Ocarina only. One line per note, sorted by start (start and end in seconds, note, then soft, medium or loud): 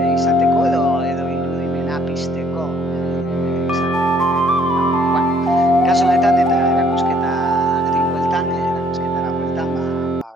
0.00 0.96 F5 medium
3.93 4.18 A5 medium
4.19 4.34 C6 medium
4.35 4.50 C6 medium
4.49 4.60 D6 medium
4.59 4.72 C6 medium
4.70 4.95 B5 medium
4.94 5.48 A5 medium
5.47 6.48 F5 medium
6.47 6.94 G5 medium
6.47 6.52 A5 soft
6.92 9.42 A5 medium